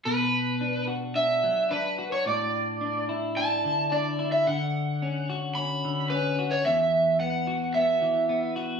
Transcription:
<<
  \new Staff \with { instrumentName = "Electric slide guitar" } { \time 4/4 \key b \minor \tempo 4 = 109 b'4. r8 e''4 b'8. cis''16 | d''4. r8 a''4 d''8. e''16 | fis''4. r8 b''4 b'8. cis''16 | e''4 fis''4 e''4. r8 | }
  \new Staff \with { instrumentName = "Clean electric guitar" } { \time 4/4 \key b \minor b,4 d'8 fis'8 d'8 fis8 d'8 fis'8 | a,4 d'8 e'8 d'8 d8 d'8 e'8 | d4 cis'8 fis'8 cis'8 d8 cis'8 fis'8 | e,4 b8 fis'8 b8 e8 b8 fis'8 | }
>>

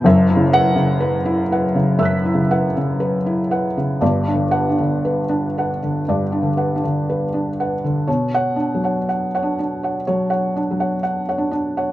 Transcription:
<<
  \new Staff \with { instrumentName = "Felt piano" } { \time 4/4 \key b \minor \tempo 4 = 60 << { r8 fis''16 r4 r16 <e''' fis''' b'''>2 | r8 fis''16 r2. r16 | r16 fis''16 r2. r8 | } \\ { e''16 e'16 b'16 cis16 b'16 e'16 <b' fis''>16 cis16 e''16 e'16 <b' fis''>16 cis16 b'16 e'16 <b' fis''>16 cis16 | d''16 d'16 b'16 d16 b'16 d'16 <b' fis''>16 d16 d''16 d'16 <b' fis''>16 d16 b'16 d'16 <b' fis''>16 d16 | cis''16 cis''16 d'16 <cis'' fis''>16 fis''16 <cis'' fis''>16 d'16 <cis'' fis''>16 cis''16 <cis'' fis''>16 d'16 <cis'' fis''>16 fis''16 <cis'' fis''>16 d'16 <cis'' fis''>16 | } >> }
  \new Staff \with { instrumentName = "Felt piano" } { \clef bass \time 4/4 \key b \minor \tuplet 3/2 { <fis,, fis,>8 cis4 } r4 \tuplet 3/2 { fis,8 cis4 } r4 | \tuplet 3/2 { <g,, g,>8 d8 d'8 } r4 \tuplet 3/2 { g,8 d8 d'8 } r4 | \tuplet 3/2 { b,4 fis8~ fis8 d'4 fis4 fis8~ fis8 d'4 } | }
>>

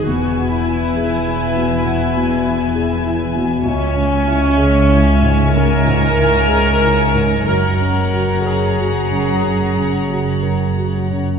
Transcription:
<<
  \new Staff \with { instrumentName = "Violin section" } { \time 4/4 \key ges \lydian \tempo 4 = 63 gis''1 | aes''1 | bes''1 | }
  \new Staff \with { instrumentName = "Violin section" } { \time 4/4 \key ges \lydian <b' e''>1 | <des'' fes''>1 | <des'' ges''>1 | }
  \new Staff \with { instrumentName = "Viola section" } { \time 4/4 \key ges \lydian ges'8 e'2. r8 | des'2 bes'2 | bes'4 aes'2~ aes'8 r8 | }
  \new Staff \with { instrumentName = "Felt piano" } { \time 4/4 \key ges \lydian \tuplet 3/2 { e,8 b8 e'8 gis'8 e'8 b,8 b8 b,8 e'8 gis'8 e'8 b,8 } | \tuplet 3/2 { des,8 des'8 fes'8 aes'8 fes'8 aes,8 des'8 aes,8 fes'8 aes'8 fes'8 aes,8 } | \tuplet 3/2 { ges,8 des'8 ges'8 bes'8 ges'8 des8 des'8 des8 ges'8 bes'8 ges'8 des8 } | }
  \new Staff \with { instrumentName = "Cello section" } { \clef bass \time 4/4 \key ges \lydian e,1 | des,1 | ges,1 | }
  \new Staff \with { instrumentName = "Double bass section" } { \clef bass \time 4/4 \key ges \lydian e,,1 | des,1 | ges,,1 | }
>>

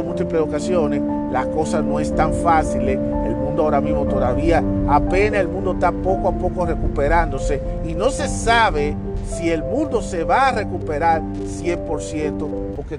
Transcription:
<<
  \new Staff \with { instrumentName = "Grand piano" } { \time 4/4 \key g \mixolydian \tempo 4 = 58 d''16 d'16 d''16 d'16 a''16 c''16 d'16 c''16 d''16 d'16 d''16 d'16 a''16 c''16 d'16 c''16 | d''16 d'16 d''16 d'16 g''16 b'16 d'16 b'16 f''16 f'16 f''16 f'16 f''16 c''16 f'16 c''16 | g''16 g'16 g''16 g'16 e''16 c''16 g'16 c''16 g''16 g'16 g''16 g'16 d''16 b'16 g'16 b'16 | }
  \new Staff \with { instrumentName = "Grand piano" } { \clef bass \time 4/4 \key g \mixolydian f,8 <a d'>4 a8 f,8 <a d'>4 a8 | g,8 <g d'>4 g8 a,8 f4 f8 | g,8 g4 g8 g,8 <g d'>4 <g d'>8 | }
>>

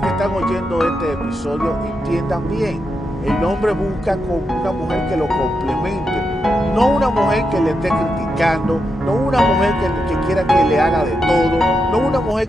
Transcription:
<<
  \new Staff \with { instrumentName = "Grand piano" } { \time 4/4 \key fis \mixolydian \tempo 4 = 78 << { ais''8 cis'''8 dis'''4 cis'''4. r8 | \key gis \minor b''4. gis''8 fis''8 ais''8 gis''8 fis''8 | gis''8 ais''8 b''4 cis'''4. r8 | ais''4. gis''4 fis''8 ais''4 | } \\ { cis''2 e''2 | <dis'' fis''>2 <b' dis''>2 | <b' e''>4 <e'' gis''>4 <e'' gis''>2 | <cis'' fis''>4. cis''4. <cis'' fis''>4 | } >> }
  \new Staff \with { instrumentName = "Grand piano" } { \clef bass \time 4/4 \key fis \mixolydian fis,8 ais8 cis'8 ais8 cis,8 cis8 e8 cis8 | \key gis \minor gis,8 dis8 fis8 b8 dis8 fis8 dis8 fis8 | cis,8 gis,8 cis8 e8 gis,8 cis8 gis,8 cis8 | dis,8 ais,8 dis8 fis8 ais,8 dis8 ais,8 dis8 | }
>>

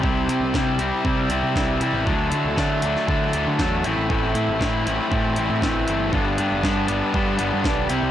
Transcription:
<<
  \new Staff \with { instrumentName = "Distorted electric guitar" } { \time 4/4 \key g \major \tempo 4 = 118 c8 g'8 g8 g'8 g8 e'8 e8 g8 | d8 e'8 a8 e'8 a8 d'8 fis8 a,8 | a,8 e'8 c'8 e'8 c'4 e8 c'8 | g,8 g'8 b8 g'8 b8 d'8 g8 c8 | }
  \new Staff \with { instrumentName = "Overdriven electric guitar" } { \time 4/4 \key g \major <c g c' e'>8 <g c' e'>8 <c g c' e'>8 <c g c' e'>8 <c g c' e'>8 <c g c' e'>8 <c g c' e'>8 <g c' e'>8 | <d fis a d'>8 <fis a d'>8 <d fis a d'>8 <d fis a d'>8 <d fis a d'>8 <d fis a d'>8 <d fis a d'>8 <a, e a c' e'>8 | <a, e a c' e'>8 <a c' e'>8 <e a c' e'>8 <a, e a c' e'>8 <e a c' e'>8 <a, e a c' e'>8 <e a c' e'>8 <a c' e'>8 | <g, d g b d'>8 <g b d'>8 <d g b d'>8 <g, d g b d'>8 <d g b d'>8 <g, d g b d'>8 <d g b d'>8 <c g c' e'>8 | }
  \new Staff \with { instrumentName = "Picked electric bass" } { \clef bass \time 4/4 \key g \major c,8 c16 c,16 c8 c,16 r16 c8 c,16 c16 c,8 c16 a,,16 | d,8 d16 d,16 d8 d,16 r16 d8 d,16 d16 e,8 a,,16 a,,16 | a,,8 a,16 a,,16 a,8 a,,16 r16 a,8 a,,16 a,16 a,,8 g,,8 | g,,8 g,16 g,,16 g,8 g,,16 r16 g,8 g,,16 g,16 b,,8 c,16 c,16 | }
  \new DrumStaff \with { instrumentName = "Drums" } \drummode { \time 4/4 bd8 hh8 <bd sn>8 hh8 bd8 hh8 <bd sn>8 hh8 | bd8 hh8 <bd sn>8 hh16 sn16 bd8 hh8 <bd sn>8 hh8 | bd8 hh8 <bd sn>8 hh8 bd8 hh8 <bd sn>8 hh8 | bd8 hh8 <bd sn>8 hh8 bd8 hh8 <bd sn>8 hh8 | }
>>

